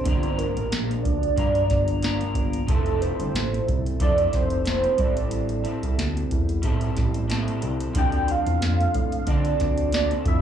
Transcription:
Already playing: soft synth lead C5
0.03 analog synth bass G1, clean electric guitar G2 D3 F3 A#3, synth keys F3 A#3 D4, kick, closed hi-hat
0.07 clean electric guitar D4 A#4, synth keys G4
0.23 closed hi-hat
0.38 soft synth lead A#4, closed hi-hat
0.57 analog synth bass A1, closed hi-hat
0.72 analog synth bass A#1, snare, closed hi-hat
0.91 closed hi-hat
1.03 analog synth bass D2, soft synth lead D5, kick, closed hi-hat
1.23 closed hi-hat
1.36 analog synth bass G2, clean electric guitar F3 A#3 D4 A#4, kick, closed hi-hat
1.55 closed hi-hat
1.70 analog synth bass G1, kick, snare, closed hi-hat
1.88 closed hi-hat
2.02 clean electric guitar F3 A#3 D4 A#4, snare, closed hi-hat
2.21 closed hi-hat
2.35 analog synth bass G1, kick, closed hi-hat
2.53 closed hi-hat
2.66 analog synth bass F1, synth keys F3 C4 E4, clean electric guitar F3 A3, soft synth lead A4, kick, closed hi-hat
2.70 clean electric guitar C4 E4 A4, synth keys A4
2.86 closed hi-hat
3.02 soft synth lead C5, closed hi-hat
3.19 analog synth bass G1, closed hi-hat
3.34 analog synth bass A1, snare, closed hi-hat
3.54 closed hi-hat
3.68 analog synth bass C2, kick, closed hi-hat
3.86 closed hi-hat
4.00 analog synth bass F2, clean electric guitar A3 C4 E4 A4, soft synth lead D5, kick, closed hi-hat
4.18 closed hi-hat
4.33 analog synth bass F1, soft synth lead C5, kick, snare, closed hi-hat
4.50 closed hi-hat
4.65 clean electric guitar A3 C4 E4 A4, soft synth lead C5, snare, closed hi-hat
4.84 closed hi-hat
4.97 analog synth bass A1, clean electric guitar A2 E3 G3 C4 E4 A4, synth keys G3 C4 E4, kick, closed hi-hat
5.01 synth keys A4, soft synth lead D5
5.17 closed hi-hat
5.31 closed hi-hat
5.49 closed hi-hat
5.64 clean electric guitar G3 C4 E4 A4, closed hi-hat
5.83 analog synth bass C2, closed hi-hat
5.98 analog synth bass D2, snare, closed hi-hat
6.17 closed hi-hat
6.31 analog synth bass E2, kick, closed hi-hat
6.49 closed hi-hat
6.62 analog synth bass A2, clean electric guitar G3 C4 E4 A4, kick, closed hi-hat
6.81 closed hi-hat
6.97 analog synth bass A1, kick, snare, closed hi-hat
7.14 closed hi-hat
7.28 clean electric guitar G3 C4 E4 A4, snare, closed hi-hat
7.48 closed hi-hat
7.62 analog synth bass C2, closed hi-hat
7.80 closed hi-hat
7.93 analog synth bass D2, clean electric guitar D3 F3 C4 D4, synth keys F3 C4 D4, kick, closed hi-hat
7.98 clean electric guitar A4, synth keys A4, soft synth lead G5
8.12 closed hi-hat
8.28 soft synth lead F5, closed hi-hat
8.47 analog synth bass E2, closed hi-hat
8.61 analog synth bass F2, snare, closed hi-hat
8.80 closed hi-hat
8.94 analog synth bass A2, kick, closed hi-hat
9.12 closed hi-hat
9.27 analog synth bass D3, clean electric guitar F3 C4 D4 A4, soft synth lead D5, kick, closed hi-hat
9.45 closed hi-hat
9.60 analog synth bass D2, kick, snare, closed hi-hat
9.78 closed hi-hat
9.93 clean electric guitar F3 C4 D4 A4, soft synth lead D5, snare, closed hi-hat
10.11 closed hi-hat
10.25 analog synth bass F2, soft synth lead E5, kick, closed hi-hat

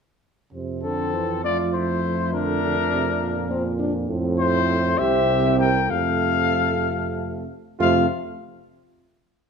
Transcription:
0.53 bass trombone F2, euphonium C3, french horn C4
0.83 euphonium D3, flugelhorn C4, trumpet A4
1.14 euphonium E3
1.43 euphonium F3, french horn A3, flugelhorn F4, trumpet D5
1.74 flugelhorn E4, trumpet C5
2.33 euphonium D3, flugelhorn D4, trumpet A#4
2.63 euphonium D3
2.93 euphonium C3
3.22 euphonium A#2, french horn A#3
3.50 french horn C4
3.79 french horn D4
4.09 bass trombone F2, euphonium A2, french horn C4
4.39 flugelhorn E4, trumpet C5
4.98 bass trombone C2, euphonium C3, flugelhorn G4, trumpet E5
5.59 flugelhorn A#4, trumpet G5
5.90 bass trombone F2, euphonium C3, french horn A3, flugelhorn A4, trumpet F5
7.79 bass trombone F2, euphonium C3, french horn A3, flugelhorn F4, trumpet F5

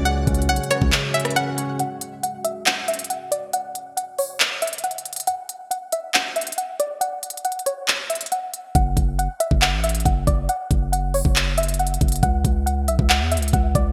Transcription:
Already playing: 808-style bass C#2, tine electric piano C#3 C#4 C#5, ambient pad C#3 G#3 F#4
0.05 tine electric piano C#3, synth pluck F#5, closed hi-hat
0.27 808-style bass C#2, tine electric piano C#4, kick, closed hi-hat
0.34 closed hi-hat
0.42 closed hi-hat
0.49 808-style bass B1, tine electric piano C#5, synth pluck F#5, closed hi-hat
0.56 closed hi-hat
0.64 closed hi-hat
0.71 synth pluck C#5, tine electric piano C#5, cross-stick, closed hi-hat
0.82 808-style bass C#2, kick
0.92 tine electric piano C#3, clap, closed hi-hat
1.14 tine electric piano C#4, synth pluck E5, closed hi-hat
1.20 closed hi-hat
1.25 cross-stick, closed hi-hat
1.30 closed hi-hat
1.36 tine electric piano C#4, synth pluck F#5, closed hi-hat
1.58 tine electric piano C#5, closed hi-hat
1.79 synth pluck F#5, closed hi-hat
2.01 closed hi-hat
2.23 synth pluck F#5, closed hi-hat
2.44 synth pluck E5, closed hi-hat
2.66 synth pluck F#5, clap, closed hi-hat
2.88 synth pluck E5, closed hi-hat
2.94 closed hi-hat
2.99 closed hi-hat
3.04 closed hi-hat
3.10 synth pluck F#5, closed hi-hat
3.31 synth pluck D5, closed hi-hat
3.53 synth pluck F#5, closed hi-hat
3.75 closed hi-hat
3.97 synth pluck F#5, closed hi-hat
4.18 synth pluck C#5, open hi-hat
4.40 clap, closed hi-hat
4.62 synth pluck E5, closed hi-hat
4.67 closed hi-hat
4.73 closed hi-hat
4.78 closed hi-hat
4.84 synth pluck F#5, closed hi-hat
4.91 closed hi-hat
4.98 closed hi-hat
5.05 closed hi-hat
5.13 closed hi-hat
5.16 closed hi-hat
5.20 closed hi-hat
5.27 synth pluck F#5, closed hi-hat
5.49 closed hi-hat
5.71 synth pluck F#5, closed hi-hat
5.92 synth pluck E5, closed hi-hat
6.14 synth pluck F#5, clap, closed hi-hat
6.36 synth pluck E5, closed hi-hat
6.41 closed hi-hat
6.47 closed hi-hat
6.52 closed hi-hat
6.58 synth pluck F#5, closed hi-hat
6.80 synth pluck D5, closed hi-hat
7.01 synth pluck F#5, closed hi-hat
7.23 closed hi-hat
7.30 closed hi-hat
7.37 closed hi-hat
7.45 synth pluck F#5, closed hi-hat
7.52 closed hi-hat
7.59 closed hi-hat
7.66 synth pluck C#5, closed hi-hat
7.88 clap, closed hi-hat
8.10 synth pluck E5, closed hi-hat
8.15 closed hi-hat
8.21 closed hi-hat
8.26 closed hi-hat
8.32 synth pluck F#5, closed hi-hat
8.54 closed hi-hat
8.75 808-style bass F#1, synth pluck F#5, kick, closed hi-hat
8.97 808-style bass F#1, kick, closed hi-hat
9.19 synth pluck F#5, closed hi-hat
9.40 synth pluck E5, closed hi-hat
9.51 808-style bass F#1, kick
9.62 synth pluck F#5, clap, closed hi-hat
9.73 808-style bass A1
9.84 synth pluck E5, closed hi-hat
9.89 closed hi-hat
9.95 closed hi-hat
10.00 closed hi-hat
10.05 808-style bass F#1, synth pluck F#5, kick, closed hi-hat
10.27 808-style bass F#1, synth pluck D5, kick, closed hi-hat
10.49 synth pluck F#5, closed hi-hat
10.71 808-style bass F#1, kick, closed hi-hat
10.92 synth pluck F#5, closed hi-hat
11.14 synth pluck C#5, open hi-hat
11.25 808-style bass F#1, kick
11.36 clap, closed hi-hat
11.58 synth pluck E5, closed hi-hat
11.63 closed hi-hat
11.69 closed hi-hat
11.74 closed hi-hat
11.79 synth pluck F#5, closed hi-hat
11.87 closed hi-hat
11.94 closed hi-hat
12.01 808-style bass F#1, kick, closed hi-hat
12.08 closed hi-hat
12.12 closed hi-hat
12.16 closed hi-hat
12.23 808-style bass C#2, synth pluck F#5, kick, closed hi-hat
12.45 808-style bass C#2, kick, closed hi-hat
12.66 synth pluck F#5, closed hi-hat
12.88 808-style bass B1, synth pluck E5, closed hi-hat
12.99 808-style bass C#2, kick
13.10 synth pluck F#5, clap, closed hi-hat
13.21 808-style bass E2
13.32 synth pluck E5, closed hi-hat
13.37 808-style bass C#2, closed hi-hat
13.42 closed hi-hat
13.48 closed hi-hat
13.53 808-style bass C#2, synth pluck F#5, kick, closed hi-hat
13.75 808-style bass C#2, synth pluck D5, kick, closed hi-hat

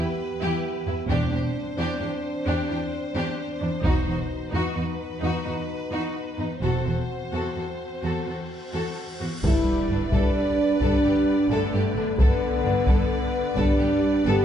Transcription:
Already playing: french horn section B3 G4, violin section B4
0.41 cello section E2, viola section E4, violin section G4
0.86 cello section E2, violin section E4, viola section E4
1.09 double bass section E1, cello section E2, timpani E2, french horn section C4 D4, viola section D4, violin section G4 C5
1.32 cello section E2, viola section D4, violin section G4
1.77 cello section E2, viola section D4, violin section G4
2.00 cello section E2, viola section D4, violin section G4
2.45 cello section E2, viola section D4, violin section G4
2.69 cello section E2, viola section D4, violin section G4
3.15 cello section E2, viola section D4, violin section G4
3.60 cello section E2, viola section D4, violin section D4
3.83 double bass section E1, cello section E2, french horn section B2 D#4, viola section D#4, violin section F#4, taiko
4.06 cello section E2, viola section D#4, violin section F#4
4.51 cello section E2, viola section D#4, violin section F#4 B4
4.74 cello section E2, viola section D#4, violin section F#4
5.21 cello section E2, viola section D#4, violin section F#4
5.44 cello section E2, viola section D#4, violin section F#4
5.91 cello section E2, viola section D#4, violin section F#4
6.37 cello section E2, viola section D#4, violin section D#4
6.60 double bass section E1, cello section E2, french horn section C4 F#4, viola section F#4, violin section A4 C5, cymbal swell
6.85 cello section E2, viola section F#4, violin section A4
7.32 cello section E2, viola section F#4, violin section A4
7.56 cello section E2, viola section F#4, violin section A4
8.02 cello section E2, viola section F#4, violin section A4
8.26 cello section E2, viola section F#4, violin section A4
8.73 cello section E2, viola section F#4, violin section A4
9.19 cello section E2, viola section F#4, violin section F#4
9.43 double bass section G1, cello section G2, viola section G3, woodwind section B3 D4 A4 B4, french horn section E4, violin section A4 B4 D5, taiko, impact
9.89 double bass section G1, cello section G2, violin section D4
10.11 double bass section G1, cello section G2, viola section G3, french horn section D4, violin section A4, taiko
10.81 double bass section G1, cello section G2, viola section G3, french horn section D4, violin section A4, taiko
11.04 double bass section G1, cello section G2, violin section G4
11.49 double bass section G1, cello section G2, viola section D3, french horn section A3, violin section A4
11.73 double bass section G1, cello section G2, violin section G4
11.95 double bass section G1, cello section G2, violin section D4
12.18 double bass section G1, cello section G2, viola section D3, woodwind section B3 D4 A4 B4, french horn section B3, violin section A4 B4 D5, taiko
12.64 double bass section G1, cello section G2, violin section D4
12.87 double bass section G1, cello section G2, violin section A4, taiko
13.55 double bass section G1, cello section G2, viola section G3, french horn section D4, violin section A4, taiko
13.78 double bass section G1, cello section G2, violin section G4
14.25 double bass section G1, cello section G2, viola section B3, french horn section G4, violin section A4

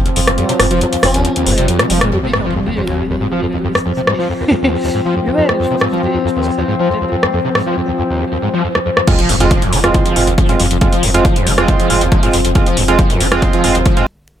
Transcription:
Already playing: synth drone F3 C4
0.06 acid bass D#2, closed hi-hat
0.16 sub bass F1, acid bass F2, open hi-hat
0.27 sub bass F1, acid bass F2, cross-stick, closed hi-hat
0.38 acid bass F2, closed hi-hat
0.49 acid bass C3, closed hi-hat
0.60 sub bass F1, acid bass G#2, cross-stick, open hi-hat
0.71 sub bass F1, acid bass F3, closed hi-hat
0.81 acid bass F2, closed hi-hat
0.93 acid bass D#2, closed hi-hat
1.03 sub bass F1, acid bass F2, cross-stick, open hi-hat
1.14 sub bass F1, acid bass D#2, closed hi-hat
1.25 acid bass F2, closed hi-hat
1.36 acid bass D#2, closed hi-hat
1.46 sub bass F1, acid bass G#2, open hi-hat
1.58 sub bass F1, acid bass C3, closed hi-hat
1.68 acid bass F2, closed hi-hat
1.79 acid bass C3, cross-stick, closed hi-hat
1.90 sub bass F1, acid bass F3, open hi-hat
2.01 sub bass F1, acid bass A#2, cross-stick, closed hi-hat
2.12 acid bass F2, synth drone F3 C4, impact
2.23 acid bass C3
2.33 acid bass G#2, cross-stick
2.45 acid bass F3
2.56 acid bass F2
2.67 acid bass D#2
2.77 acid bass F2
2.88 acid bass D#2
2.99 acid bass F2
3.10 acid bass D#2
3.20 acid bass G#2
3.32 acid bass F3
3.42 acid bass F2
3.54 acid bass D#2
3.64 acid bass F2
3.75 acid bass F2, cross-stick
3.86 acid bass F2
3.97 acid bass C3
4.07 acid bass G#2, cross-stick
4.19 acid bass F3
4.29 acid bass F2
4.40 acid bass D#2
4.51 acid bass F2
4.62 acid bass D#2
4.72 acid bass F2
4.84 acid bass D#2
4.94 acid bass G#2
5.05 acid bass F3
5.16 acid bass F2
5.27 acid bass D#2
5.38 acid bass F2
5.49 acid bass F2, cross-stick
5.60 acid bass F2
5.71 acid bass C3
5.81 acid bass G#2, cross-stick
5.92 acid bass F3
6.03 acid bass F2
6.14 acid bass D#2
6.25 acid bass F2
6.36 acid bass D#2
6.46 acid bass F2
6.58 acid bass D#2
6.68 acid bass G#2
6.79 acid bass F3
6.90 acid bass F2
7.01 acid bass D#2
7.12 acid bass F2
7.23 acid bass F2, cross-stick
7.33 acid bass F2
7.45 acid bass C3
7.55 acid bass G#2, cross-stick
7.66 acid bass F3
7.77 acid bass F2
7.88 acid bass D#2
7.99 acid bass F2
8.10 acid bass D#2
8.21 acid bass F2
8.32 acid bass D#2
8.42 acid bass G#2
8.54 acid bass F3
8.64 acid bass F2
8.75 acid bass D#2, cross-stick
8.86 acid bass F2
8.97 acid bass F2, cross-stick
9.07 acid bass F2, synth drone F3 C4, analog polysynth G#3 C4 F4, kick, closed hi-hat, crash, impact
9.19 acid bass F3, closed hi-hat
9.29 sub bass F1, acid bass F2, open hi-hat
9.40 sub bass F1, acid bass F2, analog polysynth G#3 C4 F4, closed hi-hat
9.51 acid bass F3, kick, closed hi-hat
9.62 acid bass F2, closed hi-hat
9.73 sub bass F1, acid bass D#3, open hi-hat
9.84 sub bass F1, acid bass F2, analog polysynth G#3 C4 F4, cross-stick, closed hi-hat
9.94 acid bass D#2, kick, closed hi-hat
10.06 acid bass F3, closed hi-hat
10.16 sub bass F1, acid bass F2, analog polysynth G#3 C4 F4, open hi-hat
10.27 sub bass F1, acid bass D#2, closed hi-hat
10.38 acid bass F3, kick, closed hi-hat
10.49 acid bass F2, analog polysynth G#3 C4 F4, closed hi-hat
10.60 sub bass F1, acid bass F2, open hi-hat
10.71 sub bass F1, acid bass F2, closed hi-hat
10.81 acid bass F2, analog polysynth G#3 C4 F4, kick, closed hi-hat
10.93 acid bass F3, closed hi-hat
11.03 sub bass F1, acid bass F2, open hi-hat
11.14 sub bass F1, acid bass F2, analog polysynth G#3 C4 F4, closed hi-hat
11.25 acid bass F3, kick, closed hi-hat
11.36 acid bass F2, closed hi-hat
11.47 sub bass F1, acid bass D#3, open hi-hat
11.58 sub bass F1, acid bass F2, analog polysynth G#3 C4 F4, cross-stick, closed hi-hat
11.68 acid bass D#2, kick, closed hi-hat
11.80 acid bass F3, closed hi-hat
11.90 sub bass F1, acid bass F2, analog polysynth G#3 C4 F4, open hi-hat
12.01 sub bass F1, acid bass D#2, closed hi-hat
12.12 acid bass F3, kick, closed hi-hat
12.23 acid bass F2, analog polysynth G#3 C4 F4, closed hi-hat
12.33 sub bass F1, acid bass F2, open hi-hat
12.45 sub bass F1, acid bass F2, closed hi-hat
12.55 acid bass F2, analog polysynth G#3 C4 F4, kick, closed hi-hat
12.66 acid bass F3, closed hi-hat
12.77 sub bass F1, acid bass F2, open hi-hat
12.88 sub bass F1, acid bass F2, analog polysynth G#3 C4 F4, closed hi-hat
12.99 acid bass F3, kick, closed hi-hat
13.10 acid bass F2, closed hi-hat
13.20 sub bass F1, acid bass D#3, open hi-hat
13.32 sub bass F1, acid bass F2, analog polysynth G#3 C4 F4, cross-stick, closed hi-hat
13.42 acid bass D#2, kick, closed hi-hat
13.53 acid bass F3, closed hi-hat
13.64 sub bass F1, acid bass F2, analog polysynth G#3 C4 F4, open hi-hat
13.75 sub bass F1, acid bass D#2, closed hi-hat
13.86 acid bass F3, kick, closed hi-hat
13.97 acid bass F2, analog polysynth G#3 C4 F4, closed hi-hat

